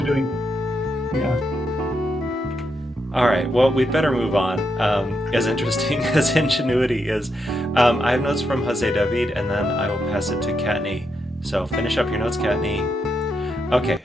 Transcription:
Already playing: A1 B3 C#4 G4
0.08 A4
0.20 muted fretless electric bass stroke
0.32 A1
0.85 C#2
1.11 D2 C4 E4 F#4 C5
1.41 A4
1.52 C4 E4 F#4
1.67 A4
1.78 C4 E4 F#4
1.91 D2 F#4
2.21 E4
2.44 D2
2.96 B1
3.22 A1 B3 C#4 G4
3.52 G4
3.63 B3 C#4 G4
3.88 B3 C#4 G4
4.03 A1
4.31 G4
4.44 muted fretless electric bass stroke
4.55 A1 A4
5.09 A1 A4
5.34 A1 B3 C#4 G4 A4
5.65 C#5
5.75 B3 C#4 G4
5.93 D#5
6.03 B3 C#4 G4
6.15 A1 E5
6.56 muted fretless electric bass stroke
6.68 A1
7.23 B1
7.47 E1 G#3 D4 F#4
7.78 G#4
7.88 G#3 D4 F#4
8.15 G#3 D4 F#4
8.28 E1
8.56 G#4
8.69 muted fretless electric bass stroke
8.81 E1 B4
9.34 E1 B4
9.59 E1 G#3 D4 F#4
9.63 E5
9.88 C5
10.00 G#3 D4 F#4
10.16 B4
10.26 G#3 D4 F#4
10.40 E1 D5
10.80 muted fretless electric bass stroke
10.92 E1
11.45 C#2
11.70 D2 C4 E4 F#4
11.99 F#4
12.11 C4 E4 F#4
12.24 F#4
12.39 C4 E4 F#4
12.49 D2 A4
12.77 A4
13.04 D2 A4
13.31 F#4
13.49 E4
13.56 D2
13.67 F#4
13.82 A1 B3 C#4 G4

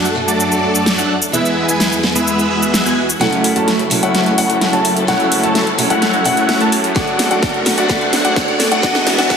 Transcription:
Already playing: F#2 F#3 A3 D4 F#4 A4
0.05 shaker
0.15 F#3 A3 D4 F#4
0.28 F#3 A3 D4 A4 D5, shaker
0.40 shaker
0.52 shaker
0.63 F#3 A3 D4 A4 D5
0.75 shaker
0.86 snare, shaker
0.98 F#3 A3 D4 A4 F#5, shaker
1.22 shaker
1.32 E2 E3 G#3 B3 E4 G#4 B4 E5, shaker
1.45 shaker
1.68 G#3 B3 E4 B4 G#5, shaker
1.80 snare, shaker
1.92 shaker
2.03 E3 G#3 B3 E4, snare
2.15 G#3 B3 E4 B4 E5, shaker
2.27 swell, shaker
2.39 shaker
2.50 G#3 B3 E4 B4 E5
2.63 shaker
2.74 snare, shaker
2.86 G#3 B3 E4 B4 G#5, shaker
3.10 shaker
3.20 F#1 F#3 A3 C#4 E4 F#4 A4 C#5 F#5, snare, closed hi-hat, riser
3.33 closed hi-hat
3.44 open hi-hat
3.56 F#1 A3 E4 F#4 C#5 A5, closed hi-hat
3.68 snare, closed hi-hat
3.79 closed hi-hat
3.90 F#3 A3 C#4 E4, open hi-hat
4.03 F#1 A3 E4 F#4 C#5 F#5, closed hi-hat
4.15 snare, closed hi-hat
4.26 closed hi-hat
4.38 F#1 A3 E4 F#4 C#5 F#5, open hi-hat
4.50 closed hi-hat
4.61 snare, closed hi-hat
4.73 F#1 A3 E4 F#4 C#5 A5, closed hi-hat
4.85 open hi-hat
4.97 closed hi-hat
5.07 F#1 F#3 A3 C#4 E4 F#4 C#5 F#5, snare, closed hi-hat
5.20 closed hi-hat
5.32 open hi-hat
5.43 F#1 A3 E4 F#4 C#5 A5, closed hi-hat
5.55 snare, closed hi-hat
5.67 closed hi-hat
5.78 F#3 A3 C#4 E4, open hi-hat
5.90 F#1 A3 E4 F#4 C#5 F#5, closed hi-hat
6.02 snare, closed hi-hat
6.14 closed hi-hat
6.24 F#1 F#3 A3 C#4 E4 F#4 C#5 F#5, open hi-hat
6.37 closed hi-hat
6.49 snare, closed hi-hat
6.61 F#2 A3 E4 F#4 C#5 A5, closed hi-hat
6.72 open hi-hat
6.84 closed hi-hat
6.95 F#1 F#3 A3 D4 F#4 D5 F#5, kick, snare, closed hi-hat
7.07 closed hi-hat
7.19 snare, open hi-hat
7.31 F#1 A3 D4 F#4 D5 F#5, closed hi-hat
7.43 kick, snare, closed hi-hat
7.54 closed hi-hat
7.65 F#3 A3 D4 F#4, snare, open hi-hat
7.78 F#1 A3 D4 F#4 D5 F#5, closed hi-hat
7.88 F#1 F#3 A3 D4 F#4 D5 F#5, kick, snare, closed hi-hat
8.01 closed hi-hat
8.13 snare, open hi-hat
8.25 F#1 A3 D4 F#4 D5 F#5, closed hi-hat
8.36 kick, snare, closed hi-hat
8.48 closed hi-hat
8.59 F#3 A3 D4 F#4, snare, open hi-hat
8.71 F#1 A3 D4 F#4 D5 F#5, closed hi-hat
8.82 E1 E3 F#3 G#3 D4 E4 F#4 G#4 B4 D5 F#5, kick, snare, closed hi-hat
8.95 snare, closed hi-hat
9.07 snare, open hi-hat
9.18 E1 G#3 D4 F#4 D5 F#5, snare, closed hi-hat
9.29 F#3 G#3 D4 F#4 D5 F#5, kick, snare, closed hi-hat

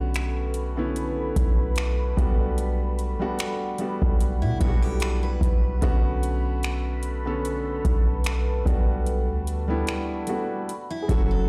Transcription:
Already playing: B1 D3 A3 B3 C#4 F#4 G4 A4 B4 B5
0.14 finger snap, closed hi-hat
0.54 closed hi-hat
0.76 D3 A3 B3 C#4 E4
0.96 closed hi-hat
1.36 B1, kick, closed hi-hat
1.76 finger snap, closed hi-hat
2.16 B1 G3 A3 B3 D4 F#4 F#5, kick, closed hi-hat
2.58 closed hi-hat
2.99 closed hi-hat
3.19 G3 A3 B3 D4 F#4
3.39 finger snap, closed hi-hat
3.78 G3 A3 B3 D4 F#4, closed hi-hat
4.02 B1, kick
4.20 closed hi-hat
4.42 B2 E4
4.59 B1 G3 A3 B3 D4 E4 F#4, kick, closed hi-hat
4.68 F#4
4.82 G4
5.00 A4, finger snap, closed hi-hat
5.23 B4
5.41 B1, kick, closed hi-hat
5.81 B1 D3 A3 B3 C#4 F#4 A4 B4, kick, closed hi-hat
6.23 closed hi-hat
6.63 finger snap, closed hi-hat
7.03 closed hi-hat
7.25 D3 A3 B3 C#4 A4
7.45 closed hi-hat
7.85 B1, kick, closed hi-hat
8.24 finger snap, closed hi-hat
8.65 B1 G3 A3 B3 D4 F#4 A4 F#5 B5, kick, closed hi-hat
9.06 closed hi-hat
9.28 D2
9.47 closed hi-hat
9.68 G3 A3 B3 D4 E4
9.87 finger snap, closed hi-hat
10.27 G3 A3 B3 D4 F#4, closed hi-hat
10.69 F#4 E5 A5, closed hi-hat
10.90 E4
11.02 G#4
11.08 F#1 F#3 A3 C#4 E4 F#4 A4, kick, closed hi-hat
11.31 A4

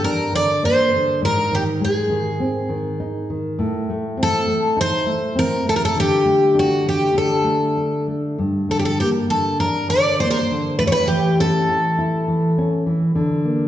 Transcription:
Already playing: G2
0.04 D4 A#4
0.33 D3 D5
0.63 A#3 C5
0.93 D3
1.22 G#2 A#4
1.51 D#3 G4
1.81 G#3 G#4
2.10 D#3
2.40 C4
2.69 D#3
3.00 D#4
3.30 D#3
3.59 A2
3.90 A3
4.17 C4
4.23 A4
4.47 A3
4.77 D#4
4.81 C5
5.06 A3
5.35 C4 A#4
5.65 A3
5.69 A4
5.76 A#4
5.85 A4
5.96 D3 G4
6.25 A3
6.55 D4
6.59 F#4
6.85 A3 G4
7.14 D3 A4
7.44 A3
7.77 D4
8.08 A3
8.38 G2
8.69 D3 A4
8.79 G4
8.85 A4
9.00 A#3 G4
9.30 D3 A4
9.60 D4 A#4
9.90 D3 D5
10.20 A#3 C5
10.30 A#4 C5
10.51 D3
10.79 A2 B4
10.87 C#5
10.92 B4
11.08 E3 G4
11.40 C#4 A4
11.69 E3
11.98 E4
12.28 E3
12.58 C#4
12.86 E3
13.15 D3
13.45 A#3

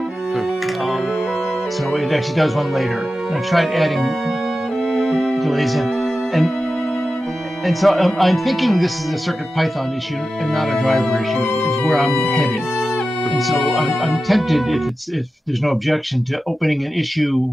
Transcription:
Already playing: E4 E5 G5
0.12 F#3 F#4 F#5 A5
0.49 D6
0.88 G4 E5 C6
1.08 A4
1.27 B4
1.65 A4 D5 B5
2.04 A5
2.41 F#3 A#4 C#5 F#5
2.79 G#5
3.17 C#5 A#5
3.38 C#5
3.56 D#5
3.93 A#3 C#5 F#5 A#5
4.32 G#5
4.71 C4 A4 E5 G5
5.12 G4
5.51 B3 E5 G5
5.92 A5
6.34 B3 D#4 B5
7.25 E3 D#4 G5 B5
8.21 E4 A5
8.68 G5
9.14 F#5
9.61 E5
10.05 A2 E4 A4 E5
10.93 G4
11.35 C5 C6
11.78 C3 B4 B5
12.60 B2 F#4 A4 A5
13.02 F#4 F#5
13.46 F#4
13.88 A4
14.30 D#2 B4
14.74 F#4

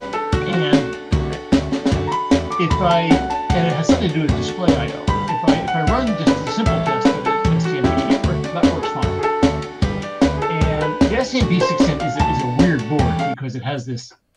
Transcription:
Already playing: C2 G3 D4 G4 B4
0.13 D4 G4 A4 B4, muted upright bass stroke, ride
0.32 D2 D3 A3 D4 F#4 A4, kick, ride
0.49 F4, ride
0.53 D4 F#4 A4, muted upright bass stroke
0.71 B1 A3 D4 F#4 A4, snare, ride
0.92 D4 F#4 A4, ride
1.11 C2 D3 A3 D4 F#4 A4, kick, ride
1.32 D4 F#4 A4, muted upright bass stroke, ride
1.52 D2 A3 D4 F#4 A4, kick, snare, ride
1.71 D4 F#4 A4, snare
1.86 snare
1.91 F#2 D3 A3 D4 F#4 A4, kick, ride
2.07 A4 A#5
2.12 D4 F#4 B5, muted upright bass stroke, ride
2.30 E2 A3 D4 F#4 A4, snare, ride
2.50 D4 F#4 A4 D6, muted upright bass stroke, ride
2.70 D2 D3 A3 D4 F#4 A4 B5, kick, ride
2.89 D4 F#4 A4 A5, ride
3.10 C2 A3 D4 F#4 A4 F#5, snare, ride
3.30 D4 F#4 A4 A5, muted upright bass stroke, snare, ride
3.49 D2 D3 A3 D4 F#4 A4 F#5, kick, ride
3.69 D4 F#4 A4 D5, ride
3.89 E2 A3 D4 F#4 A4, snare, ride
4.09 D4 F#4 A4, muted upright bass stroke, ride
4.28 F#2 D3 A3 D4 F#4 A4, kick, ride
4.48 D4 F#4 A4, ride
4.68 D2 A3 D4 F#4 A4, kick, snare, ride
4.88 D4 F#4 A4, snare, ride
5.07 G1 G3 D4 G4 B4 B5, kick, ride
5.28 D4 G4 B4 A5, muted upright bass stroke, ride
5.47 A1 G3 D4 G4 B4 G5, snare, ride
5.67 D4 G4 B4 F#5, ride
5.87 B1 G3 D4 G4 B4 E5, kick, ride
6.07 D4 G4 B4 D5, muted upright bass stroke, ride
6.26 G1 G3 D4 G4 B4, snare, ride
6.46 D4 G4 A4 B4, snare, ride
6.66 A1 A2 E3 G3 C#4 G4 A4 E5, kick, ride
6.86 G3 C#4 G4 A4, ride
7.05 B1 G3 C#4 G4 A4 B4, snare, ride
7.25 G3 C#4 G4 A4, muted upright bass stroke, ride
7.45 A2 E3 G3 C#4 G4 A4, kick, ride
7.64 C#4 F#4 G4 A4, ride
7.84 E2 G3 C#4 E4 G4 A4, kick, snare
7.97 snare
8.04 G3 C#4 G4 A4, muted upright bass stroke
8.10 snare
8.23 D2 D3 A3 D4 F#4 A4, kick, ride
8.44 D4 F#4 A4 D5, snare, ride
8.63 E2 A3 D4 F#4 A4 B4, snare, ride
8.78 G#4
8.83 D4 F#4 A4, ride
9.02 F#2 D3 A3 D4 F#4 A4, kick, ride
9.19 G#4 A4, ride
9.23 D4 F#4 A4, muted upright bass stroke
9.42 D2 A3 D4 F#4 A4, kick, snare, ride
9.62 D4 F#4 A4, ride
9.81 G1 G3 D4 G4 B4, kick, ride
10.01 D4 G4 B4 D5, ride
10.21 D2 G3 D4 G4 B4, snare, ride
10.37 G#4 B4
10.42 D4 G4 A4, ride
10.60 B1 G3 D4 G4 B4, kick, ride
10.77 A#4 B4, ride
10.82 D4 G4 B4
11.01 C#2 G3 D4 G4 B4, kick, snare, ride
11.21 D4 G4 B4, muted upright bass stroke, ride
11.40 D2 D3 A3 D4 F#4 A4, kick, ride
11.60 D4 F#4 A4 C5, muted upright bass stroke, snare, ride
11.80 B1 A3 D4 F#4 A4 D5, snare, ride
12.00 D4 F#4 A4 F5, muted upright bass stroke, ride
12.16 G#5, ride
12.20 C#2 D3 A3 D4 F#4 A4 A5, kick
12.39 D4 F#4 A4, ride
12.59 D2 A3 D4 F#4 A4, kick, snare, ride
12.79 D4 F#4 A4, muted upright bass stroke, ride
12.99 E2 A2 E3 G3 C#4 G4 A4 G5, kick, ride
13.19 G3 C#4 G4 A4 F5, muted upright bass stroke, snare, ride

